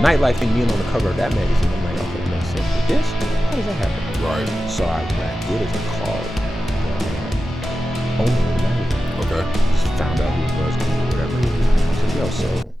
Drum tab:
CC |----------------|x---------------|----------------|----------------|
RD |x-x-x-x-x-x-----|--x-x-x-x-x-x-x-|x-x-x-x-x-x-x-x-|x-x-x-x-x-x-x-x-|
SD |----o--o----o---|----o--o----o---|----o--o----o---|----o-------o---|
T2 |--------------o-|----------------|----------------|----------------|
FT |---------------o|----------------|----------------|----------------|
BD |o-----o-o-o-----|o-------o-o---o-|o-------o-o---o-|--------o-o---o-|

CC |----------------|
RD |x-x-x-x---------|
SD |----o--ooooooooo|
T2 |----------------|
FT |----------------|
BD |o-----o-o-------|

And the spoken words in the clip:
The nightlife thing being on the cover of that magazine, I'm like, okay, that makes sense. But this, how does that happen? Right. So I, what I did is I called the um, owner of the magazine. Okay. You just found out who it was, Google, whatever. Mm-hmm. I was like, yo, so